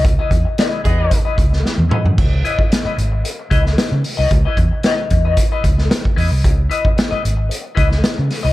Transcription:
<<
  \new Staff \with { instrumentName = "Clean electric guitar" } { \time 4/4 \key cis \minor \tempo 4 = 113 r16 <e' b' dis''>16 r8 <e' b' dis''>8 r16 <e' b' dis''>16 r16 <e' b' dis''>16 r4 <e' b' dis''>16 r16 | r8 <e' b' dis''>16 r8 <e' b' dis''>16 r4 <e' b' dis''>16 r4 <e' b' dis''>16 | r16 <e' b' dis''>16 r8 <e' b' dis''>16 r8 <e' b' dis''>16 r16 <e' b' dis''>16 r4 <e' b' dis''>16 r16 | r8 <e' b' dis''>16 r8 <e' b' dis''>16 r4 <e' b' dis''>16 r4 <e' b' dis''>16 | }
  \new Staff \with { instrumentName = "Horn section" } { \time 4/4 \key cis \minor r4. <b gis' dis''>8. r4. r16 | r1 | r1 | r1 | }
  \new Staff \with { instrumentName = "Fingered electric bass" } { \clef bass \time 4/4 \key cis \minor cis,16 r16 e,16 r8. e,8 r8 cis,8 r16 e,16 r16 fis,16 | cis,8 r4 gis,,8 r8 cis,8 r16 cis16 r16 bis,,16 | cis,16 r16 e,16 r8. e,8 r8 cis,8 r8 e,16 bis,,16 | cis,8 r4 gis,,8 r8 cis,8 r16 cis16 r16 bis,,16 | }
  \new DrumStaff \with { instrumentName = "Drums" } \drummode { \time 4/4 <hh bd>8 <hh bd>8 <hh sn>8 <hh bd>8 <hh bd>8 <hh bd>16 sn16 sn16 tommh16 toml16 tomfh16 | <cymc bd>8 hh16 bd16 <hh sn>8 hh8 hh8 <hh bd>16 sn16 <hh sn>8 hho8 | <hh bd>8 <hh bd>8 <hh sn>8 <hh bd>8 <hh bd>8 <hh bd>16 sn16 <hh sn>16 bd16 hho8 | <hh bd>8 hh16 bd16 <hh sn>8 hh8 hh8 <hh bd>16 sn16 <hh sn>8 <hho sn>8 | }
>>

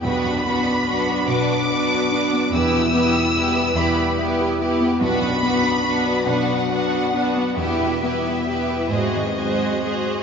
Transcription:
<<
  \new Staff \with { instrumentName = "Violin section" } { \time 6/8 \key b \minor \tempo 4. = 48 b''4. d'''4. | e'''4. b''8 r4 | b''4. fis''4. | e''4. dis''4. | }
  \new Staff \with { instrumentName = "Violin section" } { \time 6/8 \key b \minor <fis' b'>8 <fis' b'>8 <fis' b'>8 <fis' b'>8 <fis' b'>8 <fis' b'>8 | <g' b'>8 <g' b'>8 <g' b'>8 <g' b'>8 <g' b'>8 <g' b'>8 | <fis' b'>8 <fis' b'>8 <fis' b'>8 <fis' b'>8 <fis' b'>8 <fis' b'>8 | <g' b'>8 <g' b'>8 <g' b'>8 <gis' bis'>8 <gis' bis'>8 <gis' bis'>8 | }
  \new Staff \with { instrumentName = "Grand piano" } { \time 6/8 \key b \minor b,,16 fis,16 b16 d'16 fis'16 b'16 d''16 b'16 d''16 fis'16 d'16 b16 | e,16 b,16 b16 e'16 g'16 b'16 e''8 e''16 g'16 e'16 b16 | b,,16 fis,16 b16 d'16 fis'16 b'16 d''16 b'16 d''16 fis'16 d'16 b16 | e,16 b,16 b16 e'16 g'16 b'16 gis,16 dis16 bis16 fis'16 gis'16 bis'16 | }
  \new Staff \with { instrumentName = "Viola section" } { \time 6/8 \key b \minor <b d'>8 <b d'>8 <b d'>8 <b d'>8 <b d'>8 <b d'>8 | <b e'>8 <b e'>8 <b e'>8 <b e'>8 <b e'>8 <b e'>8 | <b d'>8 <b d'>8 <b d'>8 <b d'>8 <b d'>8 <b d'>8 | <b e'>8 <b e'>8 <b e'>8 <gis fis'>8 <gis fis'>8 <gis fis'>8 | }
  \new Staff \with { instrumentName = "French horn section" } { \time 6/8 \key b \minor <fis d'>2. | <g e'>2. | <fis d'>2. | <g b>4. <fis bis>4 r8 | }
  \new Staff \with { instrumentName = "Cello section" } { \clef bass \time 6/8 \key b \minor b,4. b,4. | e,4. e,4. | b,4. b,4. | e,4. gis,4. | }
>>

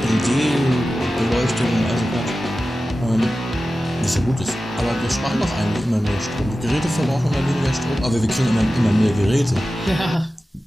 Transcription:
<<
  \new Staff \with { instrumentName = "String section" } { \time 4/4 \key e \minor \tempo 4 = 95 <g e' a'>1 | r1 | r1 | r1 | }
  \new Staff \with { instrumentName = "Distorted electric guitar" } { \clef bass \time 4/4 \key e \minor <f, c f>8 <e, b, e>4 <f, c f>8 <a, e a>8 <e, b, e>4 <g, d g>8 | r1 | r1 | r1 | }
  \new Staff \with { instrumentName = "Distorted electric guitar" } { \clef bass \time 4/4 \key e \minor <f, c f>8 <e, b, e>4 <f, c f>8 <a, e a>8 <e, b, e>4 <g, d g>8 | <e, b, e>8 <e, b,>8 <b, fis b>8 <e, b, e>4 <e, b,>8 <a, e a>8 <b, fis b>8 | <c g c'>8 <e, b, e>8 r8 <e, b, e>8 <e, b,>8 <g, d g>8 <e, b,>8 <f, c f>8 | <e, b, e>8 <e, b,>8 <b, fis b>8 <e, b, e>4 <e, b,>8 <a, e a>8 <b, fis b>8 | }
  \new Staff \with { instrumentName = "Distorted electric guitar" } { \clef bass \time 4/4 \key e \minor <f, c f>8 <e, b, e>4 <f, c f>8 <a, e a>8 <e, b, e>4 <g, d g>8 | <e, b, e>8 <e, b,>8 <b, fis b>8 <e, b, e>4 <e, b,>8 <a, e a>8 <b, fis b>8 | <c g c'>8 <e, b, e>8 r8 <e, b, e>8 <e, b,>8 <g, d g>8 <e, b,>8 <f, c f>8 | <e, b, e>8 <e, b,>8 <b, fis b>8 <e, b, e>4 <e, b,>8 <a, e a>8 <b, fis b>8 | }
  \new Staff \with { instrumentName = "Picked electric bass" } { \clef bass \time 4/4 \key e \minor f,,8 e,,4 f,,8 a,,8 e,,4 g,,8 | e,,8 e,,8 b,,8 e,,4 e,,8 a,,8 b,,8 | c,8 e,,8 r8 e,,8 e,,8 g,,8 e,,8 f,,8 | e,,8 e,,8 b,,8 e,,4 e,,8 a,,8 b,,8 | }
  \new DrumStaff \with { instrumentName = "Drums" } \drummode { \time 4/4 sn16 sn8 sn16 sn8 sn16 sn16 bd16 sn16 sn8 sn16 sn16 sn16 sn16 | <hho bd>8 <hho bd>8 <hho sn>8 <hho bd>8 hho8 <hho bd>8 <hho sn>8 <hho bd>8 | <hho bd>8 <hho bd>8 <hho sn>8 <hho bd>8 <hho bd>8 <hho bd>8 <hho sn>8 <hho bd>8 | <hho bd>8 <hho bd>8 <hho sn>8 <hho bd>8 hho8 <hho bd>8 <hho sn>8 <hho bd>8 | }
>>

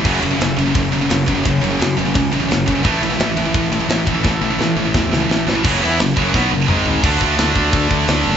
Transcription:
<<
  \new Staff \with { instrumentName = "Distorted electric guitar" } { \clef bass \time 4/4 \key fis \minor \tempo 4 = 172 <fis, cis fis>2.~ <fis, cis fis>8 <fis, cis fis>8 | <fis, cis fis>2.~ <fis, cis fis>8 <fis, cis fis>8 | <a, e a>2.~ <a, e a>8 <a, e a>8 | <a, e a>2.~ <a, e a>8 <a, e a>8 |
<fis, cis fis>8 <e b e'>8 <fis, cis>8 <fis, cis fis>8 <b, fis b>8 <fis, cis>8 <gis, dis gis>4 | <d a d'>4. <d a d'>4. <d a d'>4 | }
  \new Staff \with { instrumentName = "Distorted electric guitar" } { \clef bass \time 4/4 \key fis \minor <fis, cis fis>8 <fis, cis>16 <fis, cis>16 <fis, cis>8 <fis, cis>16 <fis, cis>16 <fis, cis>8 <fis, cis>16 <fis, cis>16 <fis, cis>8 <fis, cis>16 <fis, cis>16 | <fis, cis>8 <fis, cis>16 <fis, cis>16 <fis, cis>8 <fis, cis>16 <fis, cis>16 <fis, cis>8 <fis, cis>16 <fis, cis>16 <fis, cis>8 <fis, cis>16 <fis, cis>16 | <a, e a>8 <a, e>16 <a, e>16 <a, e>8 <a, e>16 <a, e>16 <a, e>8 <a, e>16 <a, e>16 <a, e>8 <a, e>16 <a, e>16 | <a, e>8 <a, e>16 <a, e>16 <a, e>8 <a, e>16 <a, e>16 <a, e>8 <a, e>16 <a, e>16 <a, e>8 <a, e>16 <a, e>16 |
<fis, cis fis>8 <e b e'>8 <fis, cis>8 <fis, cis fis>8 <b, fis b>8 <fis, cis>8 <gis, dis gis>4 | <d a d'>1 | }
  \new Staff \with { instrumentName = "Distorted electric guitar" } { \clef bass \time 4/4 \key fis \minor <fis, cis fis>8 <fis, cis>16 <fis, cis>16 <fis, cis>8 <fis, cis>16 <fis, cis>16 <fis, cis>8 <fis, cis>16 <fis, cis>16 <fis, cis>8 <fis, cis>16 <fis, cis>16 | <fis, cis>8 <fis, cis>16 <fis, cis>16 <fis, cis>8 <fis, cis>16 <fis, cis>16 <fis, cis>8 <fis, cis>16 <fis, cis>16 <fis, cis>8 <fis, cis>16 <fis, cis>16 | <a, e a>8 <a, e>16 <a, e>16 <a, e>8 <a, e>16 <a, e>16 <a, e>8 <a, e>16 <a, e>16 <a, e>8 <a, e>16 <a, e>16 | <a, e>8 <a, e>16 <a, e>16 <a, e>8 <a, e>16 <a, e>16 <a, e>8 <a, e>16 <a, e>16 <a, e>8 <a, e>16 <a, e>16 |
<fis, cis fis>8 <e b e'>8 <fis, cis>8 <fis, cis fis>8 <b, fis b>8 <fis, cis>8 <gis, dis gis>4 | <d a d'>1 | }
  \new Staff \with { instrumentName = "Fingered electric bass" } { \clef bass \time 4/4 \key fis \minor fis,,8 fis,,8 fis,,8 fis,,8 fis,,8 fis,,8 fis,,8 fis,,8 | fis,,8 fis,,8 fis,8 fis,,8 cis,8 a,,8 fis,,8 fis,,8 | a,,8 a,,8 a,,8 a,,8 a,,8 a,,8 a,,8 a,,8 | a,,8 a,,8 a,8 a,,8 e,8 cis,8 a,,8 a,,8 |
fis,,8 e,8 fis,,8 fis,,8 b,,8 fis,,8 gis,,4 | d,8 d,8 d,8 d,8 d,8 d,8 d,8 fis,,8 | }
  \new DrumStaff \with { instrumentName = "Drums" } \drummode { \time 4/4 <cymc bd>8 cymr8 <cymr sn>8 cymr8 <bd cymr>8 cymr8 <cymr sn>8 <bd cymr>8 | <bd cymr>8 cymr8 <cymr sn>8 cymr8 <bd cymr>8 cymr8 <cymr sn>8 <bd cymr>8 | <bd cymr>8 cymr16 sn16 <cymr sn>8 cymr8 <bd cymr>8 cymr8 <cymr sn>8 <bd cymr>8 | <bd sn>4 sn4 <bd sn>8 sn8 sn8 sn8 |
<cymc bd>16 sn8. <hho sn>8 bd8 <bd sn>4 toml8 tomfh8 | <cymc bd>8 bd8 <hho sn>8 bd8 <hho bd>8 bd8 <hho sn>4 | }
>>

